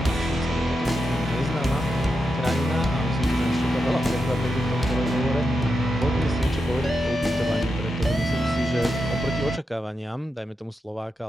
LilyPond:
<<
  \new Staff \with { instrumentName = "Lead electric guitar" } { \time 4/4 \key e \minor \tempo 4 = 75 r1 | r1 | r8 d''4 r8 e''2 | }
  \new Staff \with { instrumentName = "Overdriven electric guitar" } { \time 4/4 \key e \minor <e g b e'>4. <e g b e'>4. <e g b e'>4 | <e g b e'>4. <e g b e'>4. <e g b e'>4 | r1 | }
  \new Staff \with { instrumentName = "Distorted electric guitar" } { \clef bass \time 4/4 \key e \minor <e, b, e>1 | <e, b, e>1 | <e, b, e>4. <e, b, e>4. <e, b, e>4 | }
  \new Staff \with { instrumentName = "Distorted electric guitar" } { \clef bass \time 4/4 \key e \minor <e, b, e>1 | <e, b, e>1 | <e, b, e>1 | }
  \new Staff \with { instrumentName = "Fingered electric bass" } { \clef bass \time 4/4 \key e \minor e,,4 b,,4 c,4 e,8 c,8 | b,,4 g,,4 b,,8 d,8 b,,8 g,,8 | e,,4 g,,8 b,,8 d,4 c,8 a,,8 | }
  \new DrumStaff \with { instrumentName = "Drums" } \drummode { \time 4/4 <cymc bd>4 <hho sn>4 <hho bd>8 bd8 <hho sn>8 bd8 | <hho bd>4 <hho sn>4 <bd sn>16 sn8 tommh16 toml8 tomfh16 tomfh16 | <hho bd>4 <hho sn>8 bd8 <hho bd>4 <hho sn>4 | }
>>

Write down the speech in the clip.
našinca možno trošku neznáma krajina a myslím si, že nás čaká veľa prekvapení v tomto rozhovore. Poďme si niečo povedať o ubytovaní, pretože myslím si, že oproti očakávaniam, dajme tomu Slováka